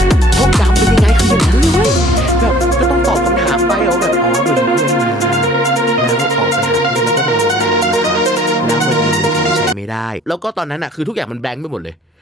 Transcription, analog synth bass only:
0, 0, Header, 1, 2, 480
1, 0, Start_track
1, 0, Key_signature, -5, "minor"
1, 0, Tempo, 434783
1, 117, Time_signature, 4, 2, 24, 8
1, 10737, End_track
2, 0, Start_track
2, 0, Title_t, "Analog synth bass"
2, 0, Program_c, 0, 38
2, 357, Note_on_c, 0, 30, 91
2, 457, Note_off_c, 0, 30, 0
2, 477, Note_on_c, 0, 30, 78
2, 577, Note_off_c, 0, 30, 0
2, 837, Note_on_c, 0, 30, 92
2, 937, Note_off_c, 0, 30, 0
2, 957, Note_on_c, 0, 30, 82
2, 1057, Note_off_c, 0, 30, 0
2, 1317, Note_on_c, 0, 30, 96
2, 1417, Note_off_c, 0, 30, 0
2, 1436, Note_on_c, 0, 30, 77
2, 1537, Note_off_c, 0, 30, 0
2, 1796, Note_on_c, 0, 30, 89
2, 1897, Note_off_c, 0, 30, 0
2, 1917, Note_on_c, 0, 30, 81
2, 2017, Note_off_c, 0, 30, 0
2, 10737, End_track
0, 0, End_of_file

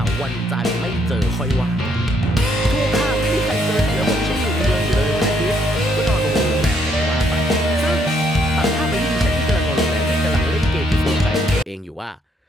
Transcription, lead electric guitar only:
0, 0, Header, 1, 2, 480
1, 0, Start_track
1, 0, Tempo, 571429
1, 59, Time_signature, 4, 2, 24, 8
1, 9765, End_track
2, 0, Start_track
2, 0, Title_t, "Lead electric guitar"
2, 0, Program_c, 0, 29
2, 1991, Note_on_c, 0, 72, 93
2, 2923, Note_on_c, 0, 75, 86
2, 2978, Note_off_c, 0, 72, 0
2, 3262, Note_on_c, 0, 77, 88
2, 3269, Note_off_c, 0, 75, 0
2, 3381, Note_off_c, 0, 77, 0
2, 3381, Note_on_c, 0, 79, 118
2, 3734, Note_off_c, 0, 79, 0
2, 3737, Note_on_c, 0, 77, 84
2, 3779, Note_off_c, 0, 77, 0
2, 3868, Note_on_c, 0, 75, 111
2, 4835, Note_off_c, 0, 75, 0
2, 4838, Note_on_c, 0, 72, 72
2, 5537, Note_off_c, 0, 72, 0
2, 5825, Note_on_c, 0, 75, 98
2, 6480, Note_off_c, 0, 75, 0
2, 6480, Note_on_c, 0, 74, 98
2, 6781, Note_on_c, 0, 79, 93
2, 6812, Note_off_c, 0, 74, 0
2, 7227, Note_off_c, 0, 79, 0
2, 7236, Note_on_c, 0, 77, 102
2, 7496, Note_off_c, 0, 77, 0
2, 7509, Note_on_c, 0, 75, 91
2, 9388, Note_off_c, 0, 75, 0
2, 9679, Note_on_c, 0, 72, 89
2, 9765, Note_off_c, 0, 72, 0
2, 9765, End_track
0, 0, End_of_file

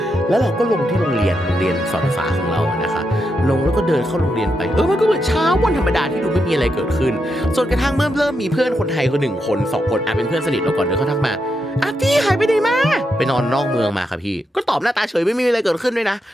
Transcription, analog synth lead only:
0, 0, Header, 1, 2, 480
1, 0, Start_track
1, 0, Tempo, 540541
1, 1320, Time_signature, 4, 2, 24, 8
1, 12343, End_track
2, 0, Start_track
2, 0, Title_t, "Analog synth lead"
2, 0, Program_c, 0, 81
2, 0, Note_on_c, 0, 68, 110
2, 122, Note_on_c, 0, 71, 95
2, 135, Note_off_c, 0, 68, 0
2, 355, Note_off_c, 0, 71, 0
2, 361, Note_on_c, 0, 73, 106
2, 807, Note_off_c, 0, 73, 0
2, 841, Note_on_c, 0, 75, 113
2, 1287, Note_off_c, 0, 75, 0
2, 1323, Note_on_c, 0, 73, 122
2, 1802, Note_on_c, 0, 71, 100
2, 1816, Note_off_c, 0, 73, 0
2, 2277, Note_off_c, 0, 71, 0
2, 2282, Note_on_c, 0, 69, 101
2, 2763, Note_on_c, 0, 68, 93
2, 2776, Note_off_c, 0, 69, 0
2, 3122, Note_off_c, 0, 68, 0
2, 3243, Note_on_c, 0, 71, 114
2, 3662, Note_off_c, 0, 71, 0
2, 3662, Note_on_c, 0, 71, 67
2, 3725, Note_on_c, 0, 69, 91
2, 3739, Note_off_c, 0, 71, 0
2, 4137, Note_off_c, 0, 69, 0
2, 4142, Note_on_c, 0, 71, 59
2, 4204, Note_on_c, 0, 69, 96
2, 4217, Note_off_c, 0, 71, 0
2, 6602, Note_off_c, 0, 69, 0
2, 7561, Note_on_c, 0, 71, 104
2, 8039, Note_on_c, 0, 73, 109
2, 8052, Note_off_c, 0, 71, 0
2, 8518, Note_on_c, 0, 71, 108
2, 8531, Note_off_c, 0, 73, 0
2, 8992, Note_off_c, 0, 71, 0
2, 8997, Note_on_c, 0, 69, 110
2, 10643, Note_off_c, 0, 69, 0
2, 11162, Note_on_c, 0, 71, 96
2, 11400, Note_on_c, 0, 73, 106
2, 11413, Note_off_c, 0, 71, 0
2, 11878, Note_on_c, 0, 75, 127
2, 11891, Note_off_c, 0, 73, 0
2, 12343, Note_off_c, 0, 75, 0
2, 12343, End_track
0, 0, End_of_file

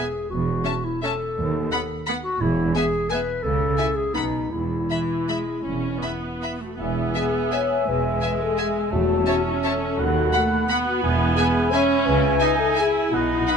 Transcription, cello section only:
0, 0, Header, 1, 2, 480
1, 0, Start_track
1, 0, Key_signature, 4, "major"
1, 0, Tempo, 346220
1, 437, Time_signature, 3, 2, 24, 8
1, 5245, Tempo, 374298
1, 10045, Tempo, 349040
1, 12445, Tempo, 382897
1, 12925, Tempo, 344037
1, 16765, Tempo, 361882
1, 18302, End_track
2, 0, Start_track
2, 0, Title_t, "Cello section"
2, 0, Program_c, 0, 48
2, 427, Note_on_c, 0, 40, 55
2, 821, Note_off_c, 0, 40, 0
2, 1900, Note_on_c, 0, 39, 57
2, 2292, Note_off_c, 0, 39, 0
2, 3336, Note_on_c, 0, 40, 64
2, 3729, Note_off_c, 0, 40, 0
2, 4769, Note_on_c, 0, 49, 60
2, 5161, Note_off_c, 0, 49, 0
2, 5713, Note_on_c, 0, 47, 47
2, 6107, Note_off_c, 0, 47, 0
2, 6189, Note_on_c, 0, 40, 39
2, 6594, Note_off_c, 0, 40, 0
2, 7648, Note_on_c, 0, 40, 39
2, 8044, Note_off_c, 0, 40, 0
2, 9102, Note_on_c, 0, 40, 49
2, 9487, Note_off_c, 0, 40, 0
2, 10522, Note_on_c, 0, 40, 51
2, 10916, Note_off_c, 0, 40, 0
2, 11967, Note_on_c, 0, 40, 47
2, 12361, Note_off_c, 0, 40, 0
2, 13401, Note_on_c, 0, 39, 58
2, 13796, Note_off_c, 0, 39, 0
2, 14861, Note_on_c, 0, 40, 60
2, 15251, Note_off_c, 0, 40, 0
2, 16299, Note_on_c, 0, 49, 68
2, 16687, Note_off_c, 0, 49, 0
2, 17716, Note_on_c, 0, 47, 63
2, 18115, Note_off_c, 0, 47, 0
2, 18302, End_track
0, 0, End_of_file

